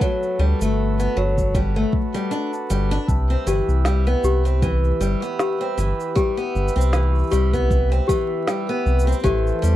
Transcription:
Already playing: accordion F#4 A4 B4
0.01 steel-string acoustic guitar F#3, kick, cabasa
0.23 cabasa
0.39 analog synth bass D2, steel-string acoustic guitar G3
0.61 analog synth bass G1, steel-string acoustic guitar A3, cabasa
1.00 steel-string acoustic guitar B3, cabasa
1.16 analog synth bass G1, steel-string acoustic guitar F#3
1.38 kick, cabasa
1.55 steel-string acoustic guitar G3, kick, cabasa
1.76 steel-string acoustic guitar A3
1.93 kick
2.14 steel-string acoustic guitar G3, cabasa
2.31 steel-string acoustic guitar D4, cabasa
2.53 cabasa
2.70 analog synth bass G1, steel-string acoustic guitar G3, cabasa
2.91 steel-string acoustic guitar D4, cabasa
3.08 analog synth bass C2, accordion G4 E5, kick, cabasa
3.30 steel-string acoustic guitar C4, cabasa
3.46 analog synth bass G1, steel-string acoustic guitar E3, toy piano G4, cabasa
3.68 analog synth bass C2, cabasa
3.85 steel-string acoustic guitar G3, snare, cabasa
4.07 steel-string acoustic guitar B3, cabasa
4.23 analog synth bass C2, toy piano G4, cabasa
4.45 steel-string acoustic guitar C4, cabasa
4.62 steel-string acoustic guitar E3, kick, cabasa
4.84 cabasa
5.00 analog synth bass G1, steel-string acoustic guitar G3, cabasa
5.22 steel-string acoustic guitar B3, cabasa
5.39 toy piano G4, snare, cabasa
5.61 steel-string acoustic guitar C4, cabasa
5.78 analog synth bass G1, steel-string acoustic guitar E3, cabasa
6.00 cabasa
6.15 steel-string acoustic guitar G3, toy piano G4, kick, cabasa
6.37 steel-string acoustic guitar B3, cabasa
6.55 analog synth bass G1, cabasa
6.68 cabasa
6.76 analog synth bass C2, steel-string acoustic guitar C4, cabasa
6.81 cabasa
6.93 steel-string acoustic guitar E3, snare, cabasa
7.15 cabasa
7.18 cabasa
7.23 cabasa
7.27 cabasa
7.30 analog synth bass C2, steel-string acoustic guitar G3, toy piano G4, cabasa
7.33 cabasa
7.53 steel-string acoustic guitar B3, kick, cabasa
7.70 kick, cabasa
7.92 steel-string acoustic guitar C4, cabasa
8.08 steel-string acoustic guitar E3, toy piano G4, kick, cabasa
8.47 steel-string acoustic guitar G3, snare, cabasa
8.69 steel-string acoustic guitar B3, cabasa
8.86 analog synth bass C2, cabasa
8.99 cabasa
9.07 steel-string acoustic guitar C4, cabasa
9.12 cabasa
9.19 cabasa
9.24 analog synth bass A1, steel-string acoustic guitar E3, accordion A3 A4 C5 G5, toy piano G4, kick, cabasa
9.47 cabasa
9.62 analog synth bass E2, steel-string acoustic guitar G3, cabasa

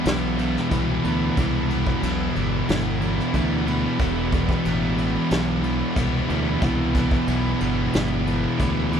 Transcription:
Already playing: distorted electric guitar E2 B2 E3
0.05 fingered electric bass B1, distorted electric guitar E3 G3 B3 E4, snare, ride
0.38 distorted electric guitar E2 B2 E3 G3 B3 E4, ride
0.57 snare
0.70 fingered electric bass C2, distorted electric guitar E2 B2 E3 G3 B3 E4, kick, ride
1.03 fingered electric bass D2, distorted electric guitar E2 B2 E3 G3 B3 E4, ride
1.36 fingered electric bass C2, distorted electric guitar E2 B2 E3 G3 B3 E4, kick, ride
1.69 distorted electric guitar E3 G3 B3 E4, ride
1.86 kick
2.01 fingered electric bass B1, distorted electric guitar E3 G3 B3 E4, ride
2.34 fingered electric bass G1, distorted electric guitar E3 G3 B3 E4, ride
2.67 fingered electric bass G1, distorted electric guitar E3 G3 B3 E4, snare, ride
3.00 distorted electric guitar E2 B2 E3 G3 B3 E4, ride
3.20 snare
3.33 fingered electric bass D2, distorted electric guitar E2 B2 E3 G3 B3 E4, kick, ride
3.66 distorted electric guitar E2 B2 E3 G3 B3 E4, ride
3.98 fingered electric bass E1, distorted electric guitar E2 B2 E3 G3 B3 E4, kick, crash
4.31 distorted electric guitar E3 G3 B3 E4, kick, ride
4.49 kick
4.65 fingered electric bass A1, distorted electric guitar E3 G3 B3 E4, ride
4.97 distorted electric guitar E3 G3 B3 E4, ride
5.30 fingered electric bass B1, distorted electric guitar E3 G3 B3 E4, snare, ride
5.62 distorted electric guitar E2 B2 E3 G3 B3 E4, ride
5.96 fingered electric bass C2, distorted electric guitar E2 B2 E3 G3 B3 E4, kick, ride
6.28 fingered electric bass D2, distorted electric guitar E2 B2 E3 G3 B3 E4, ride
6.61 fingered electric bass C2, distorted electric guitar E2 B2 E3 G3 B3 E4, kick, ride
6.94 distorted electric guitar E3 G3 B3 E4, kick, ride
7.11 kick
7.27 fingered electric bass B1, distorted electric guitar E3 G3 B3 E4, ride
7.60 fingered electric bass G1, distorted electric guitar E3 G3 B3 E4, ride
7.92 fingered electric bass G1, distorted electric guitar E3 G3 B3 E4, snare, ride
8.26 distorted electric guitar E2 B2 E3 G3 B3 E4, ride
8.59 fingered electric bass D2, distorted electric guitar E2 B2 E3 G3 B3 E4, kick, ride
8.92 distorted electric guitar E2 B2 E3 G3 B3 E4, ride

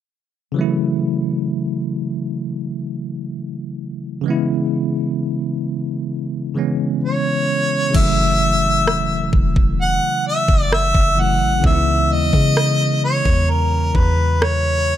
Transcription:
0.52 tine electric piano C#3 E3
0.56 tine electric piano F#3 A3
0.61 tine electric piano E4
4.21 tine electric piano C#3 E3
4.26 tine electric piano G#3 B3
4.30 tine electric piano E4
6.54 tine electric piano C#3 E3 G#3 B3
6.59 tine electric piano C#4
7.04 harmonica C#5
7.90 tine electric piano C#3 E3
7.94 808-style bass F#1, tine electric piano F#3 G#3, harmonica E5, kick, crash
7.99 tine electric piano E4
8.04 tine electric piano A3
8.87 808-style bass E1, cross-stick
9.33 808-style bass E1, kick
9.56 kick
9.81 harmonica F#5
10.27 harmonica E5
10.48 808-style bass F#1, kick
10.72 harmonica E5, cross-stick
10.94 808-style bass F#1, kick
11.16 tine electric piano C#3 E3 F#3 A3, harmonica F#5
11.20 tine electric piano E4
11.41 808-style bass A1
11.59 tine electric piano C#3 E3
11.64 808-style bass C#2, tine electric piano G#3 B3, harmonica E5, kick
11.69 tine electric piano D#4
11.75 tine electric piano E4
12.10 808-style bass D#2, harmonica D#5
12.33 808-style bass C#3, kick
12.57 cross-stick
13.04 harmonica C#5
13.25 808-style bass E2, kick
13.50 harmonica A#4
13.95 808-style bass E2, harmonica B4, kick
14.42 harmonica C#5, cross-stick

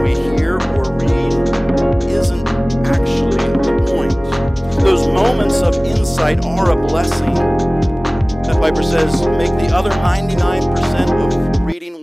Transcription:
Already playing: detuned saw bass F1, ambient pad A#3 G#4 C#5 F5, felt piano C#4 F4 A#4
0.06 kick
0.14 shaker
0.38 kick, low bongo, cabasa
0.61 clap, shaker
0.76 kick
0.85 cabasa
0.99 shaker
1.06 felt piano C#4 F4 A#4, kick, shaker
1.31 cabasa
1.46 shaker
1.54 clap, shaker
1.69 low bongo
1.73 felt piano C#4 F4, cabasa
1.81 felt piano C#5
1.92 kick
2.00 shaker
2.24 kick, cabasa
2.47 clap, shaker
2.70 cabasa
2.85 shaker
2.90 felt piano C#4, shaker
2.94 felt piano F4 A#4, kick
3.16 cabasa
3.31 shaker
3.40 clap, shaker
3.55 low bongo
3.59 felt piano C#4 F4
3.63 felt piano A#4, cabasa
3.78 kick
3.87 shaker
4.10 kick, low bongo, cabasa
4.33 clap, shaker
4.48 kick
4.56 cabasa
4.72 shaker
4.78 felt piano C#4 F4, kick, shaker
4.82 felt piano A#4
5.03 cabasa
5.17 shaker
5.26 clap, shaker
5.41 low bongo
5.45 felt piano C#4
5.49 felt piano F4 C#5, cabasa
5.64 kick, shaker
5.72 shaker
5.95 kick, cabasa
6.19 clap, shaker
6.34 kick
6.42 cabasa
6.57 shaker
6.62 felt piano F3 D#4
6.66 detuned saw bass F1, ambient pad G#3, felt piano G4, kick, shaker
6.70 felt piano G#4
6.89 cabasa
7.04 shaker
7.12 ambient pad G5, clap, shaker
7.27 low bongo
7.32 felt piano F3 D#4, cabasa
7.37 felt piano G4 G#4
7.59 shaker
7.69 ambient pad D#5
7.82 kick, low bongo, cabasa
8.06 clap, shaker
8.21 kick
8.29 cabasa
8.44 shaker
8.51 felt piano F3 D#4 G4 G#4, kick, shaker
8.76 cabasa
8.91 shaker
8.99 clap, shaker
9.14 low bongo
9.18 felt piano F3 D#4
9.22 felt piano G4 G#4, cabasa
9.45 shaker
9.69 kick, cabasa
9.92 clap, shaker
10.07 kick
10.15 cabasa
10.30 shaker
10.34 felt piano F3 D#4, kick, shaker
10.40 felt piano G4 G#4
10.61 cabasa
10.76 shaker
10.84 clap, shaker
10.99 low bongo
11.04 felt piano F3 D#4, cabasa
11.09 felt piano G4 G#4
11.31 shaker
11.54 kick, low bongo, cabasa

